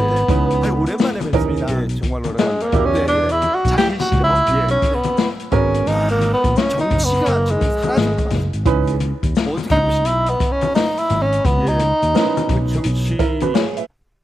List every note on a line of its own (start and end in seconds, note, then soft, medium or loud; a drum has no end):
0.00 0.22 G#1 medium
0.00 1.34 B3 medium
0.16 closed hi-hat soft
0.16 shaker soft
0.28 0.84 C#2 medium
0.28 0.81 E3 medium
0.28 0.82 C#4 medium
0.28 0.82 D#4 medium
0.28 0.82 B4 medium
0.28 kick loud
0.28 closed hi-hat medium
0.28 shaker soft
0.50 closed hi-hat medium
0.50 shaker soft
0.63 closed hi-hat medium
0.63 high conga soft
0.63 shaker soft
0.86 closed hi-hat medium
0.86 shaker soft
0.98 snare loud
0.98 shaker medium
1.20 closed hi-hat medium
1.20 high conga medium
1.20 shaker soft
1.33 1.61 D#2 medium
1.33 1.61 E3 medium
1.33 1.61 C#4 medium
1.33 1.61 D#4 medium
1.33 1.61 A#4 medium
1.33 kick medium
1.33 closed hi-hat medium
1.33 low conga medium
1.33 shaker soft
1.56 closed hi-hat soft
1.56 shaker soft
1.67 1.96 B1 medium
1.67 closed hi-hat medium
1.67 shaker medium
1.89 closed hi-hat medium
1.89 shaker soft
2.03 kick medium
2.03 closed hi-hat medium
2.03 shaker soft
2.24 closed hi-hat soft
2.24 high conga medium
2.24 shaker medium
2.38 2.64 G#3 medium
2.38 snare loud
2.38 shaker medium
2.60 2.87 A#3 medium
2.60 closed hi-hat medium
2.60 shaker soft
2.72 3.46 E2 medium
2.72 3.88 D4 medium
2.72 3.88 E4 medium
2.72 3.88 F#4 medium
2.72 3.88 G4 medium
2.72 kick loud
2.72 closed hi-hat medium
2.72 low conga medium
2.72 shaker soft
2.85 3.07 C#4 medium
2.95 closed hi-hat medium
2.95 shaker soft
3.07 3.33 D4 medium
3.07 closed hi-hat medium
3.07 shaker medium
3.29 3.56 E4 loud
3.29 closed hi-hat medium
3.29 shaker soft
3.42 closed hi-hat medium
3.42 high conga soft
3.42 shaker soft
3.54 3.77 F#4 medium
3.65 3.75 B1 medium
3.65 kick medium
3.65 closed hi-hat medium
3.65 shaker soft
3.78 3.88 G4 loud
3.78 snare loud
3.78 shaker medium
4.00 4.22 F#4 medium
4.00 closed hi-hat medium
4.00 high conga medium
4.00 shaker soft
4.12 4.40 C#2 medium
4.12 kick medium
4.12 closed hi-hat medium
4.12 low conga medium
4.12 shaker soft
4.24 4.67 E4 loud
4.35 closed hi-hat soft
4.35 shaker soft
4.46 4.75 B1 medium
4.46 closed hi-hat medium
4.46 shaker medium
4.68 4.96 C#4 medium
4.68 closed hi-hat medium
4.68 shaker soft
4.82 kick medium
4.82 closed hi-hat medium
4.82 shaker soft
4.94 5.29 B3 medium
5.03 closed hi-hat medium
5.03 high conga medium
5.03 shaker medium
5.17 snare loud
5.17 shaker medium
5.39 closed hi-hat medium
5.39 shaker soft
5.51 5.80 G#1 loud
5.51 6.67 G#3 medium
5.51 6.67 B3 medium
5.51 5.89 C#4 medium
5.51 6.67 F#4 medium
5.51 6.68 A#4 medium
5.51 kick loud
5.51 closed hi-hat medium
5.51 low conga medium
5.51 shaker soft
5.74 closed hi-hat medium
5.74 shaker soft
5.87 6.32 G#1 medium
5.87 6.10 D#4 loud
5.87 closed hi-hat medium
5.87 shaker medium
6.08 6.32 A#3 medium
6.08 closed hi-hat medium
6.08 shaker soft
6.21 closed hi-hat medium
6.21 high conga soft
6.21 shaker soft
6.34 6.58 B3 medium
6.44 6.54 A#1 medium
6.44 kick medium
6.44 closed hi-hat medium
6.44 shaker soft
6.56 6.80 C#4 loud
6.56 snare loud
6.56 shaker medium
6.78 7.06 D#4 medium
6.78 closed hi-hat medium
6.78 high conga medium
6.78 shaker soft
6.90 7.19 F#1 medium
6.90 kick medium
6.90 closed hi-hat medium
6.90 low conga medium
6.90 shaker soft
7.04 7.30 B3 medium
7.14 closed hi-hat soft
7.14 shaker soft
7.26 7.54 F#1 loud
7.26 7.52 A#3 medium
7.26 closed hi-hat medium
7.26 shaker medium
7.47 8.55 G#3 medium
7.47 closed hi-hat medium
7.47 shaker soft
7.61 kick medium
7.61 closed hi-hat medium
7.61 low conga medium
7.61 shaker soft
7.82 closed hi-hat soft
7.82 high conga medium
7.82 shaker medium
7.96 8.14 G#1 medium
7.96 snare loud
7.96 shaker medium
8.18 kick medium
8.18 closed hi-hat soft
8.18 shaker soft
8.30 8.49 F#1 medium
8.30 snare soft
8.30 closed hi-hat medium
8.30 low conga medium
8.30 shaker soft
8.53 8.67 G#1 medium
8.53 closed hi-hat medium
8.53 shaker soft
8.65 9.11 C#2 loud
8.65 8.93 E3 medium
8.65 8.93 C#4 medium
8.65 8.93 D#4 medium
8.65 8.94 B4 loud
8.65 kick loud
8.65 closed hi-hat medium
8.65 shaker soft
8.87 closed hi-hat medium
8.87 shaker soft
9.00 closed hi-hat medium
9.00 high conga soft
9.00 shaker soft
9.23 9.33 D#2 medium
9.23 kick medium
9.23 closed hi-hat medium
9.23 shaker soft
9.35 snare loud
9.35 shaker medium
9.57 closed hi-hat medium
9.57 high conga medium
9.57 shaker soft
9.70 10.06 C#2 medium
9.70 10.08 D#4 loud
9.70 kick medium
9.70 closed hi-hat medium
9.70 low conga medium
9.70 shaker soft
9.93 closed hi-hat soft
9.93 shaker soft
10.05 10.33 B1 medium
10.05 10.31 E4 loud
10.05 closed hi-hat medium
10.05 shaker medium
10.26 10.53 B3 medium
10.26 closed hi-hat medium
10.26 shaker soft
10.40 kick medium
10.40 closed hi-hat medium
10.40 shaker soft
10.52 10.75 C#4 medium
10.61 closed hi-hat medium
10.61 high conga medium
10.61 shaker medium
10.75 11.00 D#4 medium
10.75 snare loud
10.75 shaker medium
10.97 11.23 E4 loud
10.97 closed hi-hat soft
10.97 shaker soft
11.10 11.38 G#1 medium
11.10 closed hi-hat medium
11.10 low conga medium
11.10 shaker soft
11.22 11.46 C#4 medium
11.32 closed hi-hat medium
11.32 shaker soft
11.45 11.90 C#2 loud
11.45 11.70 B3 medium
11.45 kick loud
11.45 closed hi-hat medium
11.45 shaker medium
11.66 12.73 D#4 loud
11.66 closed hi-hat medium
11.66 shaker soft
11.79 closed hi-hat medium
11.79 high conga soft
11.79 shaker soft
12.02 12.12 D#2 medium
12.02 closed hi-hat medium
12.02 shaker soft
12.14 13.14 E3 medium
12.14 13.14 C#4 medium
12.14 13.14 D#4 medium
12.14 12.23 A#4 medium
12.14 snare loud
12.14 shaker medium
12.21 13.18 B4 medium
12.37 closed hi-hat medium
12.37 high conga medium
12.37 shaker medium
12.49 12.77 B1 loud
12.49 kick medium
12.49 closed hi-hat medium
12.49 low conga medium
12.49 shaker soft
12.72 closed hi-hat soft
12.72 shaker soft
12.84 13.12 B1 loud
12.84 closed hi-hat medium
12.84 shaker medium
13.05 closed hi-hat medium
13.05 shaker soft
13.19 13.41 E4 medium
13.19 13.40 A#4 medium
13.19 kick medium
13.19 closed hi-hat medium
13.19 shaker soft
13.40 13.54 F#4 medium
13.40 13.54 B4 medium
13.40 closed hi-hat medium
13.40 high conga medium
13.40 shaker medium
13.54 13.76 G#4 medium
13.54 13.75 C#5 medium
13.54 snare loud
13.54 shaker medium
13.77 13.87 B4 soft
13.77 13.87 E5 medium
13.77 closed hi-hat medium
13.77 shaker soft